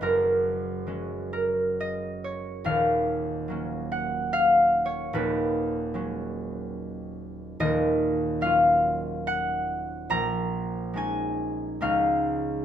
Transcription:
<<
  \new Staff \with { instrumentName = "Harp" } { \time 3/4 \key fis \major \tempo 4 = 72 ais'4. ais'8 dis''8 cis''8 | eis''4. fis''8 \tuplet 3/2 { eis''4 cis''8 } | b'2. | dis''4 eis''4 fis''4 |
ais''4 gis''4 eis''4 | }
  \new Staff \with { instrumentName = "Harp" } { \clef bass \time 3/4 \key fis \major <fis,, fis, gis>4 <fis gis cis'>2 | <dis,, dis,>4 <fis ais cis'>2 | <dis,, dis,>4 <fis gis cis'>2 | <dis,, dis,>4 <fis cis' eis'>2 |
ais,,4 <gis cis' dis'>4 <cis, gis cis' dis'>4 | }
>>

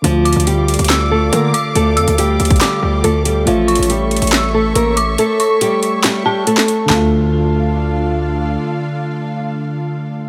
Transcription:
<<
  \new Staff \with { instrumentName = "Synth bell" } { \time 4/4 \key d \minor \tempo 4 = 140 r8 d'''4. e'''4. d'''8 | r8 e'''4. d'''4 r4 | r8 cis'''4. e'''4. d'''8 | r8 cis'''2 a''4. |
a''2. r4 | r1 | }
  \new Staff \with { instrumentName = "String section" } { \time 4/4 \key d \minor << { <d'' f'' d'''>1~ | <d'' f'' d'''>1 | <cis'' e'' cis'''>1~ | <cis'' e'' cis'''>1 |
<d' f' a' f''>1~ | <d' f' a' f''>1 | } \\ { a'1~ | a'1~ | a'1~ | a'1 |
r1 | r1 | } >> }
  \new Staff \with { instrumentName = "Nylon-string guitar" } { \time 4/4 \key d \minor <f f'>4 <g g'>4. <a a'>8 <bes bes'>8 r8 | <a a'>4 <g g'>4 <g g'>8 <g g'>8 <a a'>8 <g g'>8 | <f f'>4 <g g'>4. <a a'>8 <bes bes'>8 r8 | <a a'>4 <g g'>4 <g g'>8 <g g'>8 <a a'>4 |
a2. r4 | r1 | }
  \new Staff \with { instrumentName = "Tine electric piano" } { \time 4/4 \key d \minor <d a f'>1~ | <d a f'>2. <d a f'>4 | <a cis'' e''>1~ | <a cis'' e''>1 |
<d a f'>1~ | <d a f'>1 | }
  \new Staff \with { instrumentName = "808-style bass" } { \clef bass \time 4/4 \key d \minor d,8. d,4 d,4~ d,16 d8 r8 | d,8 f,16 d,8. d,8 r8 d,8 d,4 | a,,8. a,,4 a,,4~ a,,16 a,,4 | r1 |
d,1 | r1 | }
  \new DrumStaff \with { instrumentName = "Drums" } \drummode { \time 4/4 \tuplet 3/2 { hh16 r16 r16 hh16 hh16 hh16 } hh8 hh32 hh32 hh32 hh32 <hc sn>4 hh8 hh8 | hh8 hh16 hh16 hh8 hh32 hh32 <hh bd>32 hh32 <hc hh sn>4 hh8 hh8 | \tuplet 3/2 { hh16 r16 r16 hh16 hh16 hh16 } hh8 hh32 hh32 hh32 hh32 <hc hh sn>4 hh8 hh8 | hh8 hh8 hh8 hh8 <hc hh sn>4 hh16 <hc sn>16 hh8 |
<hc sn tomfh>4 r4 r4 r4 | r4 r4 r4 r4 | }
>>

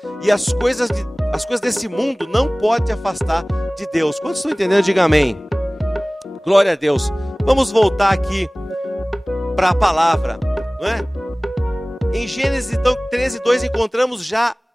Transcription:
<<
  \new Staff \with { instrumentName = "Soft synth lead" } { \time 4/4 \key fis \major \tempo 4 = 104 b'8 r16 b'16 r8 cis''16 r16 dis''8. r8 b'16 r16 b'16 | ais'8 r16 ais'16 r8 b'16 r16 cis''8. r16 cis''8. r16 | ais'8 r16 ais'16 r8 cis''16 r16 dis''8. r8 ais'16 r16 ais'16 | gis'8 r16 gis'16 r8 b'16 r16 cis''8. r16 cis''8. r16 |
b'8 r16 b'16 r8 cis''16 r16 dis''8. r8 b'16 r16 b'16 | ais'8 r16 ais'16 r8 b'16 r16 cis''8. r16 cis''8. r16 | }
  \new Staff \with { instrumentName = "Tonewheel organ" } { \time 4/4 \key fis \major <fis b cis' dis'>8. <fis b cis' dis'>8. <fis b cis' dis'>8 <fis b cis' dis'>16 r8 <fis b cis' dis'>16 r16 <fis b cis' dis'>16 r8 | <fis ais cis' fis'>8. <fis ais cis' fis'>8. <fis ais cis' fis'>8 <fis ais cis' fis'>16 r8 <fis ais cis' fis'>16 r16 <fis ais cis' fis'>16 r8 | <fis ais dis' eis'>8. <fis ais dis' eis'>8. <fis ais dis' eis'>8 <fis ais dis' eis'>16 r8 <fis ais dis' eis'>16 r4 | <fis gis cis' fis'>8. <fis gis cis' fis'>8. <fis gis cis' fis'>8 <fis gis cis' fis'>16 r8 <fis gis cis' fis'>16 r16 <fis gis cis' fis'>16 r8 |
<fis b cis' dis'>8. <fis b cis' dis'>8. <fis b cis' dis'>8 <fis b cis' dis'>16 r8 <fis b cis' dis'>16 r16 <fis b cis' dis'>16 r8 | <fis ais cis' fis'>8. <fis ais cis' fis'>8. <fis ais cis' fis'>8 <fis ais cis' fis'>16 r8 <fis ais cis' fis'>16 r16 <fis ais cis' fis'>16 r8 | }
  \new Staff \with { instrumentName = "Sub bass" } { \clef bass \time 4/4 \key fis \major r1 | r1 | r1 | cis,8. cis,8 r16 cis,16 r16 cis,8. gis,,16 r8 ais,,8 |
b,,8. b,,8 r16 ais,,16 r16 b,,8. cis,8. ais,,8 | fis,,8. fis,,8 r16 fis,,16 r16 fis,,8. ais,,16 r8 cis,8 | }
  \new DrumStaff \with { instrumentName = "Drums" } \drummode { \time 4/4 r8. bd16 ss8 <bd ss>8 bd16 ss8 ss16 ss8. ss16 | bd8. bd16 r8 <bd ss>8 bd4 r8. ss16 | r8. bd16 ss8 <bd ss>8 bd16 ss8. r4 | bd8. bd16 r8 <bd ss>8 bd4 r8. ss16 |
r8. bd16 ss8 <bd ss>8 bd16 ss8 ss16 ss8. ss16 | bd8. bd16 r8 <bd ss>8 bd4 r8. ss16 | }
>>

